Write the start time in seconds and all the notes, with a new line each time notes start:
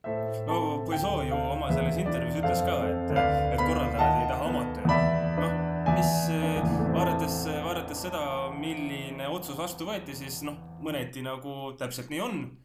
0.04 A2 A4 C5 E5
0.48 C4 A4 A5
0.92 D2 G5
1.31 D4 A4 F5
1.69 E2 G#4 B4 E5
2.06 D4 E4 D5
2.43 F2 A4 C5 F5
2.81 C4 A4
3.10 D2
3.16 B4 D5 F5
3.58 B3 B4 B5
3.98 D#2 D#5 F#5 A5
4.45 B3 B4
4.85 E2 B5
4.89 D5 E5
5.37 D4 B4
5.86 E2 D5 E5 G#5
6.42 D4 B4
6.56 A1
6.63 E2
6.71 E3
6.79 A3
6.86 C4
6.94 E4
7.00 A5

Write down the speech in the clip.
no Poisoo ju oma selles intervjuus ütles ka, et, et korraldajad ei taha amatööre. noh, mis vaadates, vaadates seda, milline otsus vastu võeti, siis noh, mõneti nagu täpselt nii on